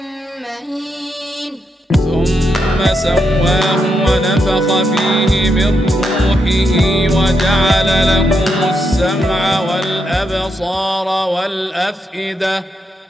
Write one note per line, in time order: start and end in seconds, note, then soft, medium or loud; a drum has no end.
1.90 3.40 E3 medium
1.90 3.41 B3 medium
1.90 3.42 D4 medium
1.94 2.77 E1 medium
1.94 4.34 D3 medium
1.94 4.35 G3 medium
1.94 6.75 A3 medium
1.94 3.43 F#4 medium
1.94 3.43 G4 medium
1.94 3.44 A4 medium
1.94 4.35 F#5 medium
1.94 kick loud
1.94 shaker soft
2.26 shaker medium
2.41 shaker soft
2.55 clap medium
2.55 shaker soft
2.85 3.47 E1 loud
2.85 3.17 E5 medium
2.85 kick medium
2.85 shaker medium
3.01 shaker soft
3.17 4.10 D5 loud
3.17 shaker soft
3.42 3.56 G1 medium
3.42 4.31 E3 medium
3.42 4.32 B3 medium
3.42 4.33 D4 medium
3.47 4.34 F#4 medium
3.47 4.35 G4 medium
3.47 4.35 A4 medium
3.47 shaker medium
3.62 clap medium
3.62 shaker medium
3.77 shaker soft
4.06 4.16 B1 loud
4.06 5.84 B4 medium
4.06 shaker medium
4.23 shaker medium
4.33 5.83 G3 medium
4.33 5.84 D4 medium
4.33 5.85 F#4 medium
4.33 kick loud
4.38 11.61 B3 medium
4.38 5.86 A4 medium
4.38 5.87 B4 medium
4.38 shaker soft
4.68 shaker medium
4.84 shaker soft
4.98 clap medium
4.98 shaker soft
5.27 5.80 G1 loud
5.27 kick loud
5.27 shaker medium
5.45 shaker medium
5.60 shaker soft
5.85 6.74 G3 medium
5.85 6.75 D4 medium
5.85 6.76 F#4 medium
5.85 kick medium
5.90 6.77 A4 medium
5.90 6.78 B4 medium
5.90 shaker medium
6.04 clap medium
6.04 shaker medium
6.19 6.71 B1 medium
6.19 shaker soft
6.34 kick medium
6.51 shaker medium
6.66 shaker medium
6.75 11.60 D3 medium
6.75 8.25 E3 medium
6.75 9.19 G#3 medium
6.75 8.26 E4 medium
6.75 kick loud
6.79 7.62 E1 loud
6.79 9.19 E4 medium
6.79 8.27 F#4 medium
6.79 8.28 G#4 medium
6.79 8.29 D5 medium
6.79 shaker medium
7.09 low conga medium
7.09 shaker medium
7.26 shaker medium
7.40 clap medium
7.40 shaker soft
7.70 8.32 E1 loud
7.70 8.32 E5 medium
7.70 kick loud
7.70 shaker medium
7.85 high conga medium
7.85 shaker medium
8.02 shaker soft
8.27 8.41 G#1 loud
8.27 9.16 E3 medium
8.27 9.17 E4 medium
8.27 9.18 F#4 medium
8.27 8.38 D5 medium
8.32 9.19 G#4 medium
8.32 9.20 D5 medium
8.32 shaker medium
8.46 clap medium
8.46 high conga medium
8.46 shaker medium
8.61 9.24 F#5 loud
8.61 shaker soft
8.92 9.01 B1 loud
8.92 shaker medium
9.08 shaker medium
9.18 10.68 A3 medium
9.18 10.68 E4 medium
9.18 10.69 F#4 medium
9.18 kick loud
9.22 11.63 G3 medium
9.22 10.70 G4 medium
9.22 10.71 B4 medium
9.22 10.71 D5 medium
9.22 11.00 E5 medium
9.22 11.63 F#5 medium
9.22 shaker soft
9.51 low conga medium
9.51 shaker medium
9.68 shaker soft
9.83 clap medium
9.83 shaker soft
10.12 10.65 A1 loud
10.12 kick loud
10.12 shaker medium
10.29 shaker medium
10.43 shaker soft
10.73 10.83 D2 loud
10.73 kick medium
10.73 high conga medium
10.73 shaker medium
10.89 clap medium
10.89 shaker medium
11.04 shaker soft
11.19 kick medium
11.31 11.54 E1 medium
11.31 11.44 A3 medium
11.31 11.45 E4 medium
11.31 11.45 F#4 medium
11.31 11.46 G4 medium
11.31 11.46 B4 medium
11.31 shaker medium
11.35 11.46 D5 medium
11.49 shaker medium